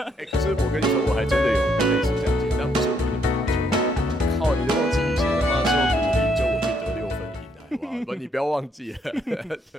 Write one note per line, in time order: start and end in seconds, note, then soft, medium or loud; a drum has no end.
0.33 0.53 D2 loud
0.33 4.17 A3 medium
0.33 0.48 C#4 loud
0.33 2.26 C#4 medium
0.33 0.48 D4 medium
0.33 2.26 D4 medium
0.33 0.48 F#4 loud
0.33 4.17 F#4 medium
0.33 0.48 A4 loud
0.33 kick loud
0.33 closed hi-hat medium
0.57 0.86 A1 medium
0.57 0.72 C#4 medium
0.57 0.73 D4 medium
0.57 0.73 F#4 medium
0.57 0.73 A4 medium
0.57 kick medium
0.57 snare soft
0.57 closed hi-hat medium
0.82 0.97 C#4 medium
0.82 0.97 D4 medium
0.82 0.97 F#4 medium
0.82 0.97 A4 medium
0.82 0.98 A4 medium
0.82 1.29 A4 medium
0.82 0.98 C#5 medium
0.82 finger snap medium
0.82 snare loud
0.82 closed hi-hat medium
1.06 1.16 B1 medium
1.06 1.21 C#4 medium
1.06 1.21 D4 medium
1.06 1.21 F#4 medium
1.06 1.21 B4 medium
1.06 kick medium
1.06 closed hi-hat medium
1.19 1.28 C#2 medium
1.30 1.58 D2 medium
1.30 1.45 C#4 medium
1.30 1.45 D4 medium
1.30 1.45 F#4 medium
1.30 1.46 A4 medium
1.30 1.81 C#5 loud
1.30 kick medium
1.30 closed hi-hat medium
1.54 1.69 C#4 medium
1.54 1.69 D4 medium
1.54 1.69 F#4 medium
1.54 1.69 B4 medium
1.54 kick medium
1.54 closed hi-hat medium
1.67 1.94 A1 medium
1.78 1.93 C#4 medium
1.78 1.94 C#4 medium
1.78 1.93 D4 medium
1.78 1.93 F#4 medium
1.78 1.94 F#4 medium
1.78 1.93 A4 medium
1.78 1.94 A4 medium
1.78 2.06 B4 medium
1.78 1.94 C#5 medium
1.78 finger snap medium
1.78 snare medium
1.78 closed hi-hat medium
2.03 2.21 A#1 medium
2.03 2.17 C#4 medium
2.03 2.17 D4 medium
2.03 2.17 F#4 medium
2.03 2.17 A4 medium
2.03 3.00 A4 medium
2.03 kick medium
2.03 closed hi-hat medium
2.15 snare soft
2.26 2.55 B1 medium
2.26 2.41 B3 medium
2.26 6.10 B3 medium
2.26 2.41 D#4 medium
2.26 4.19 D#4 medium
2.26 2.41 F#4 medium
2.26 2.41 A4 medium
2.26 kick loud
2.26 closed hi-hat medium
2.51 2.65 B3 medium
2.51 2.65 D#4 medium
2.51 2.66 F#4 medium
2.51 2.66 A4 medium
2.51 kick medium
2.51 closed hi-hat medium
2.63 2.81 C#2 medium
2.75 2.89 B3 medium
2.75 2.90 B3 medium
2.75 2.90 D#4 medium
2.75 2.90 F#4 medium
2.75 2.90 A4 medium
2.75 2.91 D#5 medium
2.75 finger snap medium
2.75 snare loud
2.75 closed hi-hat medium
2.99 3.08 B1 medium
2.99 3.14 B3 medium
2.99 3.14 D#4 medium
2.99 3.14 F#4 medium
2.99 3.14 A4 medium
2.99 kick medium
2.99 closed hi-hat medium
3.11 3.21 B1 medium
3.23 3.42 B2 loud
3.23 3.47 A3 medium
3.23 3.38 B3 loud
3.23 3.38 D#4 medium
3.23 3.38 F#4 loud
3.23 3.47 F#4 medium
3.23 3.38 A4 loud
3.23 kick medium
3.23 closed hi-hat medium
3.47 3.75 F#1 medium
3.47 3.62 B3 medium
3.47 3.62 D#4 medium
3.47 3.71 D#4 medium
3.47 3.62 F#4 medium
3.47 3.62 A4 medium
3.47 3.71 B4 medium
3.47 kick medium
3.47 closed hi-hat medium
3.72 3.87 B3 medium
3.72 3.87 B3 loud
3.72 4.18 C#4 medium
3.72 3.87 D#4 medium
3.72 3.87 F#4 medium
3.72 4.18 A4 medium
3.72 3.87 A4 loud
3.72 3.88 A4 medium
3.72 3.88 D#5 medium
3.72 finger snap medium
3.72 snare medium
3.72 closed hi-hat medium
3.96 4.06 C#2 medium
3.96 4.10 B3 medium
3.96 4.11 D#4 medium
3.96 4.10 F#4 medium
3.96 4.11 A4 medium
3.96 kick medium
3.96 closed hi-hat medium
4.08 4.17 D#2 medium
4.08 snare soft
4.20 4.38 E2 medium
4.20 6.12 G#3 medium
4.20 4.35 B3 loud
4.20 4.34 D4 loud
4.20 7.08 D4 medium
4.20 4.35 E4 loud
4.20 8.03 E4 medium
4.20 4.35 G#4 loud
4.20 kick loud
4.20 closed hi-hat medium
4.44 4.72 B1 medium
4.44 4.59 B3 medium
4.44 4.59 D4 medium
4.44 4.59 E4 medium
4.44 4.59 F#4 medium
4.44 4.90 G#4 medium
4.44 4.90 G#5 medium
4.44 kick medium
4.44 snare soft
4.44 closed hi-hat medium
4.69 4.83 B3 medium
4.69 4.83 D4 medium
4.69 4.84 E4 medium
4.69 4.83 E4 medium
4.69 4.84 G#4 medium
4.69 5.21 B4 medium
4.69 4.84 D5 medium
4.69 finger snap medium
4.69 snare loud
4.69 closed hi-hat medium
4.93 5.02 C#2 medium
4.93 5.08 B3 medium
4.93 5.08 D4 medium
4.93 5.08 E4 medium
4.93 5.08 G#4 medium
4.93 kick medium
4.93 closed hi-hat medium
5.05 5.17 D2 medium
5.16 5.44 E2 medium
5.16 5.32 B3 medium
5.16 5.32 D4 medium
5.16 5.32 E4 medium
5.16 5.37 E4 medium
5.16 5.32 G#4 loud
5.16 5.42 D5 medium
5.16 5.37 E5 medium
5.16 kick medium
5.16 closed hi-hat medium
5.41 5.56 B3 medium
5.41 5.56 D4 medium
5.41 5.56 E4 medium
5.41 5.61 F#4 loud
5.41 5.56 G#4 medium
5.41 5.68 D5 medium
5.41 5.61 F#5 loud
5.41 kick medium
5.41 closed hi-hat medium
5.54 5.90 B1 medium
5.65 5.80 B3 medium
5.65 5.80 D4 medium
5.65 5.80 E4 medium
5.65 6.00 G#4 medium
5.65 5.80 G#4 loud
5.65 5.81 G#4 medium
5.65 5.81 D5 medium
5.65 5.95 F#5 loud
5.65 6.00 G#5 medium
5.65 finger snap medium
5.65 snare loud
5.65 closed hi-hat medium
5.90 6.08 G#1 medium
5.90 6.04 B3 medium
5.90 6.04 D4 medium
5.90 6.04 E4 medium
5.90 6.05 G#4 medium
5.90 7.84 E5 loud
5.90 kick medium
5.90 closed hi-hat medium
6.02 snare soft
6.13 6.41 A1 loud
6.13 8.05 E3 medium
6.13 6.28 A3 medium
6.13 7.10 A3 medium
6.13 6.29 D4 medium
6.13 6.29 E4 medium
6.13 6.29 A4 loud
6.13 kick loud
6.13 closed hi-hat medium
6.38 6.52 A3 medium
6.38 6.52 D4 medium
6.38 6.53 E4 medium
6.38 6.52 G4 medium
6.38 kick medium
6.38 closed hi-hat medium
6.51 6.69 B1 medium
6.61 6.76 A3 medium
6.61 6.76 D4 medium
6.61 6.77 D4 medium
6.61 6.76 E4 medium
6.61 6.77 E4 medium
6.61 6.76 A4 medium
6.61 6.77 A4 medium
6.61 6.78 D5 medium
6.61 finger snap medium
6.61 snare loud
6.61 closed hi-hat medium
6.86 6.95 A1 medium
6.86 7.00 A3 medium
6.86 7.01 D4 medium
6.86 7.01 E4 medium
6.86 7.01 F#4 medium
6.86 kick medium
6.86 closed hi-hat medium
6.99 7.08 A1 medium
7.10 7.20 A1 medium
7.10 7.24 A3 loud
7.10 8.06 A3 medium
7.10 7.25 C#4 medium
7.10 8.06 C#4 medium
7.10 7.25 E4 loud
7.10 7.25 A4 loud
7.10 7.34 B4 medium
7.10 kick medium
7.10 closed hi-hat medium
7.22 7.31 A2 medium
7.34 7.43 A1 medium
7.34 7.49 A3 medium
7.34 7.49 C#4 medium
7.34 7.58 C#4 medium
7.34 7.49 E4 medium
7.34 7.49 F#4 medium
7.34 7.58 A4 medium
7.34 kick medium
7.34 closed hi-hat medium
7.47 7.56 B1 medium
7.58 8.05 G3 medium
7.58 7.72 A3 loud
7.58 7.73 C#4 medium
7.58 7.73 E4 medium
7.58 7.74 E4 medium
7.58 8.05 E4 medium
7.58 7.74 A4 medium
7.58 7.73 B4 loud
7.58 7.74 C#5 medium
7.58 finger snap medium
7.58 snare medium
7.71 7.80 A1 medium
7.82 8.01 A2 medium
7.82 7.97 A3 medium
7.82 7.97 C#4 medium
7.82 7.97 E4 medium
7.82 7.97 A4 medium
7.82 snare medium
7.95 snare medium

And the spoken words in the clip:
哎、欸，可是我跟你说，我还真的有类似这样的经验，但不是我跟你们打球啊，靠，你都忘记以前他妈说五零就我去得六分赢了，好不好？不，你不要忘记了。